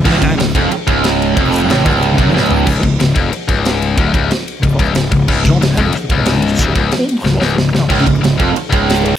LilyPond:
<<
  \new Staff \with { instrumentName = "Distorted electric guitar" } { \clef bass \time 4/4 \key cis \major \tempo 4 = 184 cis,8 cis,8 cis,8 eis,8 r8 cis,4. | eis,4 a,8 cis,4 fis,8 cis,4 | cis,8 cis,8 cis,8 eis,8 r8 cis,4. | d,8 cis,8 r4 cis,8 cis,8 cis,8 cis,8 |
cis,8 cis,8 cis,8 eis,8 r8 cis,4. | d,8 cis,8 r4 cis,8 cis,8 cis,8 cis,8 | cis,8 cis,8 cis,8 eis,8 r8 cis,4. | }
  \new Staff \with { instrumentName = "Distorted electric guitar" } { \clef bass \time 4/4 \key cis \major cis,8 cis,8 cis,8 eis,8 r8 cis,4. | eis,4 a,8 cis,4 fis,8 cis,4 | r1 | r1 |
r1 | r1 | cis,8 cis,8 cis,8 eis,8 r8 cis,4. | }
  \new Staff \with { instrumentName = "Picked electric bass" } { \clef bass \time 4/4 \key cis \major cis,,8 cis,,8 cis,,8 eis,,8 r8 cis,,4. | eis,,4 a,,8 cis,,4 fis,,8 cis,,4 | cis,,8 cis,,8 cis,,8 eis,,8 r8 cis,,4. | d,,8 cis,,8 r4 cis,,8 cis,,8 cis,,8 cis,,8 |
cis,,8 cis,,8 cis,,8 eis,,8 r8 cis,,4. | d,,8 cis,,8 r4 cis,,8 cis,,8 cis,,8 cis,,8 | cis,,8 cis,,8 cis,,8 eis,,8 r8 cis,,4. | }
  \new DrumStaff \with { instrumentName = "Drums" } \drummode { \time 4/4 <cymc bd>8 <bd cymr>8 <cymr sn>8 <bd cymr>8 cymr8 <bd cymr>8 <cymr sn>8 cymr8 | <bd cymr>8 cymr8 <cymr sn>8 <bd cymr>8 cymr8 <bd cymr>8 sn8 tomfh8 | <cymc bd>8 <bd cymr>8 <cymr sn>8 <bd cymr>8 cymr8 <bd cymr>8 <cymr sn>8 cymr8 | <bd cymr>8 <bd cymr>8 <cymr sn>8 cymr8 <bd cymr>8 <bd cymr>8 <cymr sn>8 <bd cymr>8 |
<cymc bd>8 <bd cymr>8 <cymr sn>8 <bd cymr>8 cymr8 <bd cymr>8 <cymr sn>8 cymr8 | <bd cymr>8 <bd cymr>8 <cymr sn>8 cymr8 sn8 sn8 sn8 sn8 | <cymc bd>8 <bd cymr>8 <cymr sn>8 <bd cymr>8 cymr8 <bd cymr>8 <cymr sn>8 cymr8 | }
>>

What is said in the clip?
we mee eindigen? We gaan naar het moment daarvoor. Want wat John Adams, de componist, zo ongelooflijk knap doet, is dat